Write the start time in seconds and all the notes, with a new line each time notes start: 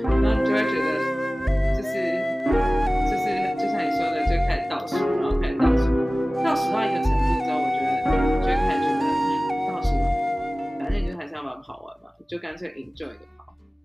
0.04 A1 C4 E4 C5
0.09 G4 C5
1.46 G1 E5
1.83 E5
2.46 C#4 D#4
2.50 D#1 F#4 A#4 G#5
2.87 F#5
3.57 F5
4.26 F1
4.92 C#4 F4 F#4 G#4
5.30 D#1
5.59 C4 E4
5.64 A1 G4 B4
6.35 G5
7.05 G1 A5
7.40 F#5
8.05 D#1 C#4 D#4
8.10 F#4 A#4
8.44 G#5
9.01 A#5
9.50 F#5
9.84 F1 F5
10.88 D#1